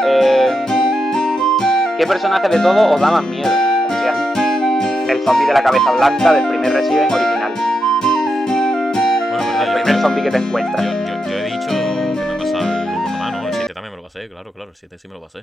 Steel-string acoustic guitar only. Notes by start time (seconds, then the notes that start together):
Already playing: A#3 D4 F4 A#4
0.21 A#3 D4 F4 A#4
0.46 D4 F4 A#4
0.67 C4 D#4 G4 C5
1.12 C4 D#4 G4 C5
1.37 D#4 G4 C5
1.59 A#3 D4 F4 A#4
2.05 A#3 D4 F4 A#4
2.51 F3 G#3 C4 F4
2.97 F3 G#3 C4 F4
3.44 A#3 D4 F4 A#4
3.89 A#3 D4 F4 A#4
4.14 D4 F4 A#4
4.35 C4 D#4 G4 C5
4.80 C4 D#4 G4 C5
5.05 D#4 G4 C5
5.26 A#3 D4 F4 A#4
5.72 A#3 D4 F4 A#4
5.97 D4 F4 A#4
6.19 C4 D#4 G4 C5
6.64 C4 D#4 G4 C5
6.89 D#4 G4 C5
7.09 A#3 D4 F4 A#4
7.55 A#3 D4 F4 A#4
8.01 C4 D#4 G4 C5
8.47 C4 D#4 G4 C5
8.93 A#3 D4 F4 A#4
9.39 A#3 D4 F4 A#4
9.85 F3 G#3 C4 F4
10.31 F3 G#3 C4 F4
10.77 F3 G#3 C4 F4
11.23 F3 G#3 C4 F4
11.47 G#3 C4 F4
11.68 C3 D#3 G3 C4 D#4
12.14 D#3 G3 C4 D#4
12.39 G3 C4 D#4
12.60 F3 G#3 C4 F4
13.06 F3 G#3 C4 F4
13.52 A#3 D4 F4 A#4